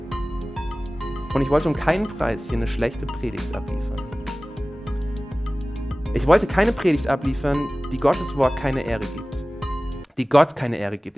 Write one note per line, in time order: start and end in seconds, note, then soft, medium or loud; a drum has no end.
0.00 2.45 G#2 medium
0.00 10.04 C3 medium
0.00 0.10 F3 medium
0.00 2.45 F3 medium
0.00 0.70 F4 medium
0.00 2.45 F4 medium
0.00 0.41 G#4 medium
0.00 1.30 C5 medium
0.00 downlifter medium
0.11 0.47 F1 loud
0.11 2.49 F3 medium
0.11 0.52 G#3 medium
0.11 2.47 A#3 medium
0.11 0.53 C4 medium
0.11 0.53 F4 loud
0.11 0.24 C6 medium
0.11 kick loud
0.11 closed hi-hat medium
0.11 high woodblock medium
0.41 1.00 G#4 medium
0.41 closed hi-hat medium
0.41 cabasa medium
0.56 1.02 F1 loud
0.56 0.78 G#3 medium
0.56 0.78 C4 medium
0.56 0.78 F4 medium
0.56 0.69 A#5 medium
0.56 kick medium
0.71 1.59 F4 medium
0.71 closed hi-hat medium
0.71 high woodblock medium
0.86 closed hi-hat medium
1.01 1.24 G1 loud
1.01 1.23 G#3 medium
1.01 1.23 C4 medium
1.01 1.23 F4 medium
1.01 2.19 G#4 medium
1.01 1.13 C6 medium
1.01 closed hi-hat medium
1.01 cabasa medium
1.16 high woodblock medium
1.30 1.66 F1 loud
1.30 1.71 G#3 loud
1.30 1.71 C4 medium
1.30 1.72 F4 loud
1.30 1.89 C5 medium
1.30 1.72 C6 medium
1.30 kick loud
1.30 closed hi-hat medium
1.60 2.55 F4 medium
1.60 snare medium
1.60 closed hi-hat medium
1.60 cabasa medium
1.60 high woodblock medium
1.75 1.98 F1 loud
1.75 1.97 G#3 medium
1.75 1.97 C4 medium
1.75 1.97 F4 medium
1.75 kick loud
1.75 cross-stick medium
1.90 3.68 C5 medium
1.90 3.12 G#5 loud
1.90 finger snap loud
1.90 snare loud
1.90 closed hi-hat medium
2.05 closed hi-hat soft
2.05 high woodblock medium
2.19 2.31 G#1 loud
2.19 2.42 G#3 medium
2.19 2.42 C4 medium
2.19 2.42 F4 medium
2.19 2.79 G#4 medium
2.19 closed hi-hat medium
2.19 cabasa medium
2.49 2.85 G#1 loud
2.49 7.21 D#3 medium
2.49 7.21 G#3 medium
2.49 4.87 G#3 medium
2.49 2.90 A#3 medium
2.49 4.85 A#3 medium
2.49 2.90 C4 medium
2.49 7.21 D#4 medium
2.49 2.90 G#4 loud
2.49 kick loud
2.49 closed hi-hat medium
2.49 high woodblock medium
2.79 3.38 G#4 medium
2.79 closed hi-hat medium
2.79 cabasa medium
2.94 3.29 G#1 loud
2.94 3.16 A#3 medium
2.94 3.16 C4 medium
2.94 3.16 G#4 medium
3.09 3.97 D#4 medium
3.09 3.55 A#5 loud
3.09 closed hi-hat medium
3.09 high woodblock medium
3.23 closed hi-hat medium
3.38 3.62 A#1 medium
3.38 3.60 A#3 medium
3.38 3.60 C4 medium
3.38 4.57 G#4 medium
3.38 3.61 G#4 medium
3.38 finger snap medium
3.38 snare loud
3.38 closed hi-hat medium
3.38 cabasa medium
3.53 3.99 G#5 loud
3.53 high woodblock medium
3.68 4.03 G#1 loud
3.68 4.09 A#3 loud
3.68 4.09 C4 medium
3.68 4.09 G#4 loud
3.68 4.27 C5 medium
3.68 kick medium
3.68 closed hi-hat medium
3.98 5.45 D#4 medium
3.98 4.25 A#5 loud
3.98 closed hi-hat medium
3.98 cabasa medium
3.98 high woodblock medium
4.12 4.24 A#1 medium
4.12 4.35 A#3 medium
4.12 4.35 C4 medium
4.12 4.35 G#4 medium
4.12 kick medium
4.12 cross-stick medium
4.27 4.42 A#4 medium
4.27 5.42 A#5 loud
4.27 finger snap medium
4.27 snare loud
4.27 closed hi-hat medium
4.42 6.05 C5 medium
4.42 closed hi-hat soft
4.42 high woodblock medium
4.57 4.81 G1 medium
4.57 4.79 A#3 medium
4.57 4.79 C4 medium
4.57 5.16 G#4 medium
4.57 4.79 G#4 medium
4.57 kick medium
4.57 closed hi-hat medium
4.57 cabasa medium
4.87 5.22 G#1 loud
4.87 7.24 G#3 medium
4.87 5.28 A#3 medium
4.87 10.04 C4 medium
4.87 5.28 C4 medium
4.87 5.28 G#4 loud
4.87 kick loud
4.87 closed hi-hat medium
4.87 high woodblock medium
5.02 closed hi-hat soft
5.17 5.76 G#4 medium
5.17 closed hi-hat medium
5.17 cabasa medium
5.31 5.77 G#1 loud
5.31 5.53 A#3 medium
5.31 5.54 C4 medium
5.31 5.54 G#4 medium
5.31 kick medium
5.46 6.34 D#4 medium
5.46 closed hi-hat medium
5.46 high woodblock medium
5.61 closed hi-hat medium
5.76 6.00 A#1 medium
5.76 5.98 A#3 medium
5.76 5.98 C4 medium
5.76 6.94 G#4 medium
5.76 5.98 G#4 medium
5.76 closed hi-hat medium
5.76 cabasa medium
5.91 kick loud
5.91 high woodblock medium
6.06 6.41 G#1 loud
6.06 6.47 A#3 loud
6.06 6.47 C4 medium
6.06 6.47 G#4 loud
6.06 6.65 C5 medium
6.06 kick loud
6.06 closed hi-hat medium
6.35 7.30 D#4 medium
6.35 snare medium
6.35 closed hi-hat medium
6.35 cabasa medium
6.35 high woodblock medium
6.50 6.74 G#1 medium
6.50 6.72 A#3 medium
6.50 6.72 C4 medium
6.50 6.72 G#4 medium
6.50 kick medium
6.50 cross-stick medium
6.65 8.43 C5 medium
6.65 finger snap loud
6.65 snare loud
6.65 closed hi-hat medium
6.80 closed hi-hat soft
6.80 high woodblock medium
6.95 7.07 C2 loud
6.95 7.17 A#3 medium
6.95 7.17 C4 medium
6.95 7.54 G#4 medium
6.95 7.17 G#4 medium
6.95 closed hi-hat medium
6.95 cabasa medium
7.24 7.60 F1 loud
7.24 10.04 G#2 medium
7.24 9.61 F3 medium
7.24 10.04 F3 medium
7.24 7.65 C4 medium
7.24 7.66 F4 medium
7.24 10.04 F4 medium
7.24 7.66 G#4 loud
7.24 kick loud
7.24 closed hi-hat medium
7.24 high woodblock medium
7.54 8.13 G#4 medium
7.54 7.67 C6 medium
7.54 closed hi-hat medium
7.54 cabasa medium
7.69 8.04 F1 medium
7.69 7.91 C4 medium
7.69 7.91 F4 medium
7.69 7.91 G#4 medium
7.84 8.72 F4 medium
7.84 closed hi-hat medium
7.84 high woodblock medium
7.99 closed hi-hat medium
8.13 8.37 G1 loud
8.13 8.35 C4 medium
8.13 8.36 F4 medium
8.13 9.32 G#4 medium
8.13 8.36 G#4 medium
8.13 8.26 C6 medium
8.13 finger snap medium
8.13 snare loud
8.13 closed hi-hat medium
8.13 cabasa medium
8.29 high woodblock medium
8.43 8.79 F1 loud
8.43 8.84 C4 loud
8.43 8.84 F4 medium
8.43 8.85 G#4 loud
8.43 9.03 C5 medium
8.43 8.85 A#5 loud
8.43 kick medium
8.43 closed hi-hat medium
8.73 10.04 F4 medium
8.73 closed hi-hat medium
8.73 cabasa medium
8.73 high woodblock medium
8.88 9.00 G1 medium
8.88 9.10 C4 medium
8.88 9.10 F4 medium
8.88 9.10 G#4 medium
8.88 kick medium
8.88 cross-stick medium
9.03 10.04 C5 medium
9.03 finger snap medium
9.03 snare loud
9.03 closed hi-hat medium
9.18 closed hi-hat soft
9.18 high woodblock medium
9.32 9.56 G1 loud
9.32 9.54 C4 medium
9.32 9.55 F4 medium
9.32 9.92 G#4 medium
9.32 9.55 G#4 medium
9.32 kick medium
9.32 closed hi-hat medium
9.32 cabasa medium
9.62 9.98 F1 loud
9.62 10.04 F3 medium
9.62 10.03 C4 medium
9.62 10.03 F4 medium
9.62 10.03 G#4 loud
9.62 9.75 C6 medium
9.62 kick loud
9.62 closed hi-hat medium
9.62 high woodblock medium
9.92 10.04 G#4 medium
9.92 closed hi-hat medium
9.92 cabasa medium